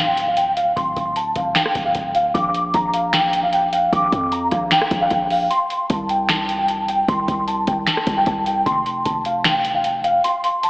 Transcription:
Already playing: D1
0.00 G5
0.17 closed hi-hat
0.28 F5
0.37 G5, closed hi-hat
0.57 F5, closed hi-hat
0.76 D1 C6, kick, closed hi-hat
0.97 D1, kick, closed hi-hat
1.16 A5, closed hi-hat
1.36 D1 F5, kick, closed hi-hat
1.55 G5, finger snap, snare, closed hi-hat
1.66 cross-stick
1.75 D1, kick, closed hi-hat
1.85 F5
1.95 D1 G5, kick, closed hi-hat
2.15 F5, closed hi-hat
2.34 A#1 D6, kick, closed hi-hat
2.54 closed hi-hat
2.74 A#1 A#5, kick, closed hi-hat
2.94 F5, closed hi-hat
3.13 G5, finger snap, snare, closed hi-hat
3.33 closed hi-hat
3.43 F5
3.53 G5, closed hi-hat
3.72 F5, closed hi-hat
3.93 A#1 D6, kick, closed hi-hat
4.12 F2, kick, closed hi-hat
4.32 A#5, closed hi-hat
4.51 A#1 F5, kick, cross-stick, closed hi-hat
4.71 G5, finger snap, snare, closed hi-hat
4.82 cross-stick
4.91 A#1, kick, closed hi-hat
5.01 F5
5.10 A#1 G5, kick, closed hi-hat
5.30 F5, open hi-hat
5.50 C6, closed hi-hat
5.70 closed hi-hat
5.90 C2 A5, kick, closed hi-hat
6.09 G5, closed hi-hat
6.29 A5, finger snap, snare, closed hi-hat
6.49 closed hi-hat
6.59 G5
6.68 A5, closed hi-hat
6.88 G5, closed hi-hat
7.08 C2 C6, kick, closed hi-hat
7.28 C2, kick, closed hi-hat
7.48 A5, closed hi-hat
7.67 C2 G5, kick, closed hi-hat
7.87 A5, finger snap, snare, closed hi-hat
7.97 cross-stick
8.07 C2, kick, closed hi-hat
8.17 G5
8.26 C2 A5, kick, closed hi-hat
8.46 G5, closed hi-hat
8.66 F1 C6, kick, closed hi-hat
8.86 closed hi-hat
9.05 F1 A5, kick, closed hi-hat
9.25 F5, closed hi-hat
9.44 G5, finger snap, snare, closed hi-hat
9.65 closed hi-hat
9.75 F5
9.84 G5, closed hi-hat
10.04 F5, closed hi-hat
10.24 C6, closed hi-hat
10.44 closed hi-hat
10.63 A5, closed hi-hat

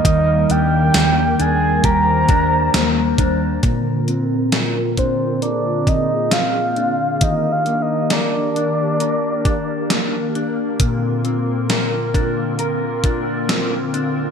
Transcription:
Already playing: G3 A#3 G4
0.05 D#2 D#3 A#4 D#5, kick, closed hi-hat
0.50 D#2 D4 G5, closed hi-hat
0.94 D#2 A#3, snare, closed hi-hat, tambourine
1.39 D#2 D4 G#5, closed hi-hat
1.83 D#2 G4 C5 A#5, kick, closed hi-hat
2.28 D#2 D4, kick, closed hi-hat
2.74 D#2 A#3, snare, closed hi-hat, tambourine
3.18 D#2 D4, kick, closed hi-hat
3.62 A#2 D3 A#3 C4 F4 A#4, kick, closed hi-hat
4.08 C4, closed hi-hat
4.52 A#4, snare, closed hi-hat
4.97 D4 C5, kick, closed hi-hat
5.42 G#4 A#4 D5, closed hi-hat
5.87 D#5, kick, closed hi-hat
6.31 C4 F5, snare, closed hi-hat
6.76 D4, closed hi-hat
7.21 D#3 D4 G4 A#4 D#5, kick, closed hi-hat
7.52 F5
7.66 A#3, closed hi-hat
7.82 D#5
8.10 A#4 D5, snare, closed hi-hat
8.56 D4, closed hi-hat
9.00 A#4, closed hi-hat
9.45 D4, kick, closed hi-hat
9.90 A#3, snare, closed hi-hat
10.35 D4, closed hi-hat
10.80 A#2 D3 C4 F4, kick, closed hi-hat
11.25 C4, closed hi-hat
11.69 A#4, snare, closed hi-hat
12.14 D4, kick, closed hi-hat
12.59 A#4, closed hi-hat
13.04 D4, kick, closed hi-hat
13.49 C4, snare, closed hi-hat
13.93 D4, closed hi-hat

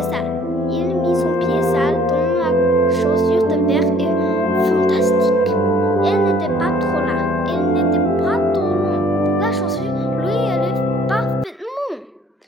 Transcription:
Already playing: E2 G3 B3 E5
0.42 E2 C4 E4
0.92 A#3 F4 C5
1.42 E2 A#3 G4
1.93 A#3 C5
2.42 F2 A3 B4 C5
2.94 A3 A4 C5
3.44 F#2 D4
3.94 A3 E4 C5
4.45 F#2 F#4
4.94 A3 B4 C5
5.45 G2 F3 G3 A4 B4
5.95 G3 G4 B4
6.46 E2 E3 G3 B3 C5
6.99 C4
7.52 F2 A3 D4 F5
8.05 G4 E5
8.60 G2 D3 B3 F4 D5
9.17 D4
9.75 C2 E3 C4 E5

